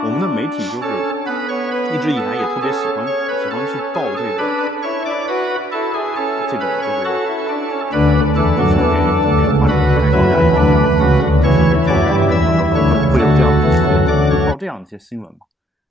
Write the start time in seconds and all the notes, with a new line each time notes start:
Already playing: D4
0.82 C#4 A4
1.27 B3 B4
1.49 C#5
1.72 B4
2.17 A4
2.39 G#4
2.62 C#4 A4
3.07 C#5
3.29 B4
3.51 A4
3.95 G#4
4.17 A4
4.39 D4 B4
4.83 E4 C#5
5.06 D5
5.28 F#4 B4
5.72 E4 A4
5.94 G#4
6.16 C#4 A4
6.61 B4
6.83 C#5
7.05 F#4 A4
7.27 E4
7.49 D4
7.71 C#4
7.93 D2 D3 D4 B4
8.36 E2 E3 A4
8.59 F#2 F#3
8.81 E2 E3
9.24 D2 D3
9.47 C#2 C#3
9.69 D2 D3 F#4 B4
10.12 F#2 F#3 E4
10.35 E2 E3
10.57 D2 D3 D4
11.00 C#2 C#3 F#4
11.22 D2 D3
11.44 E2 E3 E4 C#5
11.87 F#2 F#3 D5
12.09 G2 G3
12.31 E2 E3 E5
12.75 D2 D3 C#5
12.97 C#2 C#3
13.19 D2 D3 F#4 A4
13.63 E2 E3
13.86 F#2 F#3
14.08 D2 D3 D5
14.31 C#5